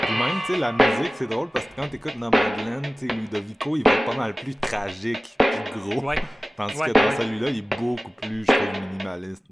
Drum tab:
CC |x-----|------|------|------|
HH |-xxxxx|xxxxxx|xxxxxx|xxxxxx|
SD |---o--|---o--|---o--|---o--|
BD |o-----|o--o--|o-----|o--o--|

CC |------|------|
HH |xxxxxx|xxxxxx|
SD |---o--|---o--|
BD |o-----|o--o--|